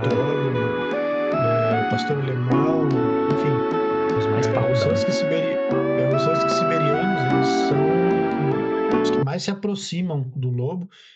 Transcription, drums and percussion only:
0.10 high conga medium
0.91 muted conga medium
1.32 muted conga soft
1.32 low conga medium
1.71 high conga medium
1.91 high conga medium
2.11 high conga soft
2.51 muted conga soft
2.91 muted conga soft
3.31 high conga medium
3.71 low conga medium
4.10 muted conga medium
4.10 low conga medium
4.51 muted conga soft
4.90 high conga medium
5.11 high conga medium
5.31 high conga soft
5.71 muted conga medium
6.11 muted conga medium
6.51 high conga medium
7.30 muted conga medium
7.71 low conga medium
8.11 high conga medium
8.31 high conga medium
8.51 high conga soft
8.91 muted conga medium

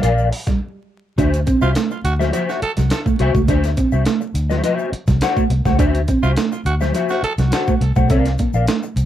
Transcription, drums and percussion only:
0.03 closed hi-hat medium
0.03 shaker medium
0.18 shaker soft
0.32 open hi-hat medium
0.47 kick loud
0.47 snare soft
0.47 closed hi-hat medium
0.47 shaker medium
1.18 kick loud
1.18 closed hi-hat medium
1.18 shaker medium
1.34 closed hi-hat medium
1.34 shaker medium
1.47 kick medium
1.47 closed hi-hat medium
1.47 shaker medium
1.61 shaker medium
1.75 snare loud
1.75 closed hi-hat loud
1.75 shaker medium
1.91 shaker medium
2.05 closed hi-hat medium
2.05 shaker medium
2.21 snare soft
2.21 shaker medium
2.33 closed hi-hat medium
2.33 shaker medium
2.49 snare soft
2.49 shaker medium
2.62 closed hi-hat medium
2.77 snare soft
2.77 closed hi-hat medium
2.77 shaker medium
2.90 snare loud
2.90 closed hi-hat medium
2.90 shaker medium
3.06 kick medium
3.06 shaker medium
3.19 closed hi-hat medium
3.35 kick loud
3.35 shaker medium
3.48 kick loud
3.48 closed hi-hat medium
3.48 shaker medium
3.64 snare soft
3.64 closed hi-hat soft
3.64 shaker medium
3.77 kick medium
3.77 closed hi-hat medium
3.77 shaker medium
3.92 shaker medium
4.05 snare loud
4.05 closed hi-hat medium
4.05 shaker medium
4.21 shaker medium
4.35 closed hi-hat medium
4.35 shaker medium
4.50 snare soft
4.50 shaker medium
4.64 closed hi-hat medium
4.64 shaker medium
4.79 shaker medium
4.93 closed hi-hat medium
5.07 kick loud
5.07 snare soft
5.07 closed hi-hat soft
5.07 shaker medium
5.21 snare loud
5.21 closed hi-hat loud
5.21 shaker medium
5.37 kick medium
5.37 shaker medium
5.50 closed hi-hat medium
5.65 kick loud
5.65 snare soft
5.65 shaker medium
5.79 kick loud
5.79 closed hi-hat medium
5.79 shaker medium
5.95 closed hi-hat medium
5.95 shaker medium
6.08 kick loud
6.08 closed hi-hat medium
6.08 shaker medium
6.23 shaker medium
6.36 snare loud
6.36 closed hi-hat medium
6.36 shaker medium
6.52 shaker medium
6.66 closed hi-hat medium
6.66 shaker medium
6.81 snare soft
6.81 shaker medium
6.94 closed hi-hat medium
6.94 shaker medium
7.09 snare soft
7.09 shaker medium
7.24 closed hi-hat medium
7.38 snare soft
7.38 closed hi-hat medium
7.38 shaker medium
7.52 snare loud
7.52 closed hi-hat loud
7.52 shaker medium
7.67 kick medium
7.67 shaker soft
7.81 closed hi-hat medium
7.96 kick loud
7.96 shaker medium
8.09 kick loud
8.09 closed hi-hat medium
8.09 shaker medium
8.25 snare soft
8.25 closed hi-hat medium
8.25 shaker medium
8.38 kick medium
8.38 closed hi-hat medium
8.38 shaker medium
8.53 shaker medium
8.68 snare loud
8.68 closed hi-hat medium
8.68 shaker medium
8.83 shaker medium
8.97 closed hi-hat medium
8.97 shaker medium

